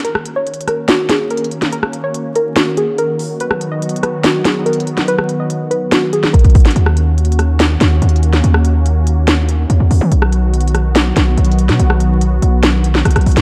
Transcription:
0.05 D#3 A#3 C#4 F#4 A#4, closed hi-hat
0.15 cross-stick
0.26 closed hi-hat
0.36 C#5
0.47 closed hi-hat
0.54 closed hi-hat
0.61 closed hi-hat
0.68 A#4, cross-stick, closed hi-hat
0.88 F#4, snare, closed hi-hat
1.09 G#4, snare, closed hi-hat
1.30 A#4, closed hi-hat
1.37 closed hi-hat
1.44 closed hi-hat
1.51 closed hi-hat
1.62 snare, closed hi-hat
1.73 A#4, closed hi-hat
1.83 cross-stick
1.93 closed hi-hat
2.04 C#5
2.14 closed hi-hat
2.35 A#4, closed hi-hat
2.56 F#4, snare, closed hi-hat
2.77 G#4, closed hi-hat
2.98 A#4, closed hi-hat
3.19 open hi-hat
3.40 F#3 B3 B4, closed hi-hat
3.51 cross-stick
3.61 closed hi-hat
3.72 D#5
3.82 closed hi-hat
3.89 closed hi-hat
3.96 closed hi-hat
4.03 B4, cross-stick, closed hi-hat
4.24 F#4, snare, closed hi-hat
4.45 G#4, snare, closed hi-hat
4.66 A#4, closed hi-hat
4.73 closed hi-hat
4.80 closed hi-hat
4.87 closed hi-hat
4.97 snare, closed hi-hat
5.08 B4, closed hi-hat
5.18 cross-stick
5.29 closed hi-hat
5.40 D#5
5.50 closed hi-hat
5.71 B4, closed hi-hat
5.92 F#4, snare, closed hi-hat
6.13 G#4, closed hi-hat
6.23 snare
6.33 A#4, kick, closed hi-hat
6.39 closed hi-hat
6.44 kick, closed hi-hat
6.50 closed hi-hat
6.55 kick, closed hi-hat, open hi-hat
6.60 closed hi-hat
6.65 snare, closed hi-hat
6.71 closed hi-hat
6.76 D#2 A#3 C#4, closed hi-hat
6.86 cross-stick
6.97 closed hi-hat
7.18 closed hi-hat
7.25 closed hi-hat
7.32 closed hi-hat
7.39 cross-stick, closed hi-hat
7.60 snare, closed hi-hat
7.81 D#2, snare, closed hi-hat
8.02 D#2, closed hi-hat
8.09 closed hi-hat
8.16 closed hi-hat
8.23 closed hi-hat
8.33 snare, closed hi-hat
8.44 D#2, closed hi-hat
8.54 cross-stick
8.65 closed hi-hat
8.86 closed hi-hat
9.07 closed hi-hat
9.28 snare, closed hi-hat
9.49 closed hi-hat
9.70 D#2, closed hi-hat
9.80 D#2
9.91 D#2, open hi-hat
10.01 D#3
10.12 B1 D#3 F#3 B3 F#4, closed hi-hat
10.22 cross-stick
10.32 closed hi-hat
10.54 closed hi-hat
10.61 closed hi-hat
10.68 closed hi-hat
10.75 cross-stick, closed hi-hat
10.95 snare, closed hi-hat
11.16 B1, snare, closed hi-hat
11.37 B1, closed hi-hat
11.45 closed hi-hat
11.52 closed hi-hat
11.59 closed hi-hat
11.69 B2, snare, closed hi-hat
11.79 B1, closed hi-hat
11.90 cross-stick
12.00 closed hi-hat
12.21 closed hi-hat
12.42 B1, closed hi-hat
12.63 snare, closed hi-hat
12.84 closed hi-hat
12.95 snare
13.05 B1, cross-stick, closed hi-hat
13.11 closed hi-hat
13.16 B1, cross-stick, closed hi-hat
13.21 closed hi-hat
13.26 B1, closed hi-hat, open hi-hat
13.32 closed hi-hat
13.37 B1, snare, closed hi-hat

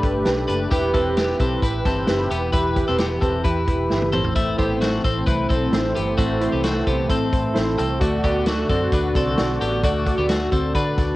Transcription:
Already playing: A3 D4 G4 A4 B4 D5
0.02 G1 G4 A4 B4, kick, closed hi-hat
0.25 B1 G4 A4 B4, snare, closed hi-hat
0.48 F#1 D4 G4 A4 B4, closed hi-hat
0.71 E1 E3 B3 E4 G4 B4, kick, closed hi-hat
0.93 E1 C4 E4 G4 A4 B4, kick, closed hi-hat
1.16 B3 E4 G4 B4, snare, closed hi-hat
1.39 B1 C4 E4 G4 A4 B4, kick, closed hi-hat
1.62 A1 E4 G4 B4, kick, closed hi-hat
1.84 G1 C4 E4 G4 A4 B4, kick, snare, closed hi-hat
2.07 F#1 E4 G4 B4, snare, closed hi-hat
2.30 E1 B3 E4 G4 B4, closed hi-hat
2.52 E1 E4 G4 B4, kick, closed hi-hat
2.75 E4 G4 B4, kick, closed hi-hat
2.88 E1 C4 A4
2.98 B3 E4 G4 B4, snare, closed hi-hat
3.21 E1 C4 E4 G4 A4 B4, kick, closed hi-hat
3.44 E2 E4 G4 B4, kick, closed hi-hat
3.67 E1 E4 G4 B4, kick, closed hi-hat
3.90 G1 E4 G4 B4, snare
4.02 high tom
4.12 A1 A3 C4 E4 A4 C5, mid tom
4.24 floor tom
4.36 A3 E4, kick, closed hi-hat
4.58 A1 B3 E4 G4 A4 C5, kick, closed hi-hat
4.81 A3 E4 F#4 A4 C5, snare, closed hi-hat
5.04 A1 C4 E4 A4 C5, kick, closed hi-hat
5.26 C2 E4 A4 B4 C5, kick, closed hi-hat
5.49 B1 C4 E4 A4 C5, kick, closed hi-hat
5.72 A1 E4 A4 C5, snare, closed hi-hat
5.95 G1 B3 E4 G4 A4 C5, closed hi-hat
6.18 A1 A3 E4 F#4 A4 C5, kick, closed hi-hat
6.40 E4 A4 C5, closed hi-hat
6.52 C2 B3 G4
6.63 A3 E4 F#4 A4 C5, snare, closed hi-hat
6.86 C2 B3 E4 G4 A4 C5, kick, closed hi-hat
7.08 A2 C4 E4 A4 C5, kick, closed hi-hat
7.31 A2 E4 A4 C5, kick, closed hi-hat
7.54 A1 E4 A4 C5 A5, snare, closed hi-hat
7.77 C2 C4 E4 A4 C5 G5, closed hi-hat
8.00 D2 D3 A3 F#4 A4 D5, kick, closed hi-hat
8.23 D2 B3 F#4 G4 A4 D5, kick, closed hi-hat
8.46 A3 F#4 A4 D5, snare, closed hi-hat
8.69 F#2 C4 F#4 A4 D5, kick, closed hi-hat
8.92 D2 D4 F#4 A4 B4 D5, kick, closed hi-hat
9.15 C2 C4 F#4 A4 D5, kick, snare, closed hi-hat
9.37 B1 F#4 A4 D5, snare, closed hi-hat
9.61 A1 B3 F#4 G4 A4 D5, closed hi-hat
9.83 D2 A3 F#4 A4 D5, kick, closed hi-hat
10.06 F#4 A4 D5, kick, closed hi-hat
10.18 D2 B3 G4
10.29 A3 F#4 A4 D5, snare, closed hi-hat
10.51 D2 C4 F#4 A4 D5, kick, closed hi-hat
10.74 D3 D4 F#4 A4 B4 D5, kick, closed hi-hat
10.97 D2 F#4 A4 D5, kick, snare, closed hi-hat

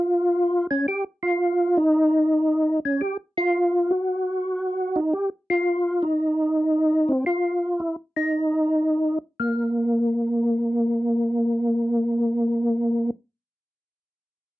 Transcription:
Already playing: F4
0.71 C#4
0.88 G4
1.23 F4
1.77 D#4
2.85 C#4
3.01 G4
3.38 F4
3.91 F#4
4.96 D#4
5.13 G4
5.50 F4
6.02 D#4
7.08 C4
7.26 F4
7.80 E4
8.16 D#4
9.40 A#3

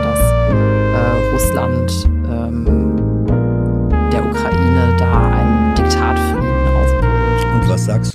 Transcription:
Already playing: D2 G3 A#3 D4 F4 G4 D5
0.20 A#1
0.47 G#1 G#3 C4 D#4
0.52 G4 G#4 C5
0.60 A#4
1.43 F2
2.05 D#2
2.65 D2 G#3 C4 D#4 G4 A#4
2.98 A1
3.26 A#1 G#3 B3 D4
3.31 F4 A#4
3.90 D2 G#4
4.34 A#4
4.52 F2
5.12 A#1 G#3 C4 D4 F4 G5
5.18 G#4
5.45 D2
5.73 D#2 A#3 C4 D#4
5.77 F4 G4
6.35 C2 B4
6.41 C5
6.99 A#1 A#4
7.62 A#1

